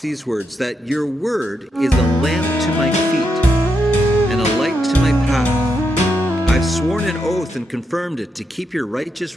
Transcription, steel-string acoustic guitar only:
0, 0, Header, 1, 2, 480
1, 0, Start_track
1, 0, Key_signature, 4, "major"
1, 0, Tempo, 506757
1, 377, Time_signature, 3, 2, 24, 8
1, 8512, End_track
2, 0, Start_track
2, 0, Title_t, "Steel-string acoustic guitar"
2, 0, Program_c, 0, 25
2, 1816, Note_on_c, 0, 40, 79
2, 2290, Note_on_c, 0, 52, 48
2, 2299, Note_on_c, 0, 56, 55
2, 2301, Note_on_c, 0, 59, 57
2, 2312, Note_on_c, 0, 64, 60
2, 2571, Note_off_c, 0, 64, 0
2, 2575, Note_off_c, 0, 52, 0
2, 2580, Note_off_c, 0, 56, 0
2, 2580, Note_off_c, 0, 59, 0
2, 2583, Note_on_c, 0, 64, 53
2, 2604, Note_on_c, 0, 59, 41
2, 2738, Note_off_c, 0, 40, 0
2, 2761, Note_on_c, 0, 52, 50
2, 2763, Note_off_c, 0, 59, 0
2, 2764, Note_off_c, 0, 64, 0
2, 2766, Note_on_c, 0, 56, 55
2, 2774, Note_on_c, 0, 59, 57
2, 2782, Note_on_c, 0, 64, 59
2, 3229, Note_off_c, 0, 52, 0
2, 3231, Note_off_c, 0, 56, 0
2, 3235, Note_off_c, 0, 59, 0
2, 3239, Note_off_c, 0, 64, 0
2, 3251, Note_on_c, 0, 47, 83
2, 3727, Note_on_c, 0, 44, 77
2, 4174, Note_off_c, 0, 47, 0
2, 4191, Note_off_c, 0, 44, 0
2, 4212, Note_on_c, 0, 45, 74
2, 4674, Note_off_c, 0, 45, 0
2, 4688, Note_on_c, 0, 47, 89
2, 5166, Note_on_c, 0, 44, 74
2, 5613, Note_off_c, 0, 47, 0
2, 5631, Note_off_c, 0, 44, 0
2, 5651, Note_on_c, 0, 42, 80
2, 6114, Note_off_c, 0, 42, 0
2, 6142, Note_on_c, 0, 40, 79
2, 6613, Note_on_c, 0, 52, 51
2, 6622, Note_on_c, 0, 56, 53
2, 6629, Note_on_c, 0, 59, 56
2, 6633, Note_on_c, 0, 64, 57
2, 7062, Note_off_c, 0, 40, 0
2, 7076, Note_off_c, 0, 52, 0
2, 7080, Note_off_c, 0, 56, 0
2, 7083, Note_off_c, 0, 59, 0
2, 7085, Note_off_c, 0, 64, 0
2, 7109, Note_on_c, 0, 56, 51
2, 7114, Note_on_c, 0, 59, 62
2, 7120, Note_on_c, 0, 64, 64
2, 7375, Note_off_c, 0, 64, 0
2, 7385, Note_off_c, 0, 56, 0
2, 7386, Note_on_c, 0, 64, 53
2, 7387, Note_off_c, 0, 59, 0
2, 7410, Note_on_c, 0, 59, 43
2, 7566, Note_off_c, 0, 64, 0
2, 7578, Note_off_c, 0, 59, 0
2, 8512, End_track
0, 0, End_of_file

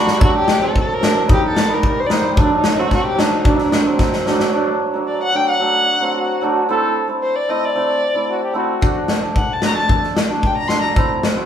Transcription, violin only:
0, 0, Header, 1, 2, 480
1, 0, Start_track
1, 0, Tempo, 537634
1, 187, Time_signature, 2, 2, 24, 8
1, 10227, End_track
2, 0, Start_track
2, 0, Title_t, "Violin"
2, 0, Program_c, 0, 40
2, 0, Note_on_c, 0, 66, 97
2, 198, Note_off_c, 0, 66, 0
2, 210, Note_on_c, 0, 66, 97
2, 312, Note_off_c, 0, 66, 0
2, 338, Note_on_c, 0, 67, 99
2, 579, Note_on_c, 0, 69, 84
2, 592, Note_off_c, 0, 67, 0
2, 685, Note_off_c, 0, 69, 0
2, 711, Note_on_c, 0, 69, 86
2, 839, Note_on_c, 0, 70, 104
2, 852, Note_off_c, 0, 69, 0
2, 1057, Note_off_c, 0, 70, 0
2, 1186, Note_on_c, 0, 67, 97
2, 1284, Note_off_c, 0, 67, 0
2, 1325, Note_on_c, 0, 69, 97
2, 1554, Note_on_c, 0, 70, 80
2, 1568, Note_off_c, 0, 69, 0
2, 1656, Note_off_c, 0, 70, 0
2, 1675, Note_on_c, 0, 70, 84
2, 1782, Note_on_c, 0, 72, 97
2, 1796, Note_off_c, 0, 70, 0
2, 1842, Note_on_c, 0, 74, 73
2, 1855, Note_off_c, 0, 72, 0
2, 1897, Note_on_c, 0, 72, 97
2, 1911, Note_off_c, 0, 74, 0
2, 2008, Note_off_c, 0, 72, 0
2, 2162, Note_on_c, 0, 62, 85
2, 2254, Note_off_c, 0, 62, 0
2, 2278, Note_on_c, 0, 63, 87
2, 2497, Note_on_c, 0, 66, 80
2, 2510, Note_off_c, 0, 63, 0
2, 2609, Note_off_c, 0, 66, 0
2, 2621, Note_on_c, 0, 66, 90
2, 2724, Note_off_c, 0, 66, 0
2, 2735, Note_on_c, 0, 67, 91
2, 2851, Note_on_c, 0, 63, 87
2, 2865, Note_off_c, 0, 67, 0
2, 3090, Note_on_c, 0, 62, 80
2, 3103, Note_off_c, 0, 63, 0
2, 3157, Note_on_c, 0, 63, 67
2, 3170, Note_off_c, 0, 62, 0
2, 3201, Note_on_c, 0, 62, 83
2, 3214, Note_off_c, 0, 63, 0
2, 3562, Note_off_c, 0, 62, 0
2, 4530, Note_on_c, 0, 74, 78
2, 4640, Note_off_c, 0, 74, 0
2, 4670, Note_on_c, 0, 78, 103
2, 4786, Note_on_c, 0, 79, 114
2, 4799, Note_off_c, 0, 78, 0
2, 4897, Note_off_c, 0, 79, 0
2, 4901, Note_on_c, 0, 78, 102
2, 5699, Note_off_c, 0, 78, 0
2, 6451, Note_on_c, 0, 72, 93
2, 6571, Note_on_c, 0, 74, 103
2, 6584, Note_off_c, 0, 72, 0
2, 6695, Note_on_c, 0, 75, 104
2, 6709, Note_off_c, 0, 74, 0
2, 6825, Note_on_c, 0, 74, 106
2, 6838, Note_off_c, 0, 75, 0
2, 7654, Note_off_c, 0, 74, 0
2, 8364, Note_on_c, 0, 78, 73
2, 8509, Note_on_c, 0, 81, 88
2, 8522, Note_off_c, 0, 78, 0
2, 8614, Note_off_c, 0, 81, 0
2, 8625, Note_on_c, 0, 82, 101
2, 8720, Note_off_c, 0, 82, 0
2, 8725, Note_on_c, 0, 81, 92
2, 8945, Note_off_c, 0, 81, 0
2, 9335, Note_on_c, 0, 79, 79
2, 9432, Note_off_c, 0, 79, 0
2, 9437, Note_on_c, 0, 82, 91
2, 9532, Note_on_c, 0, 84, 101
2, 9545, Note_off_c, 0, 82, 0
2, 9651, Note_off_c, 0, 84, 0
2, 9656, Note_on_c, 0, 82, 79
2, 9885, Note_off_c, 0, 82, 0
2, 10227, End_track
0, 0, End_of_file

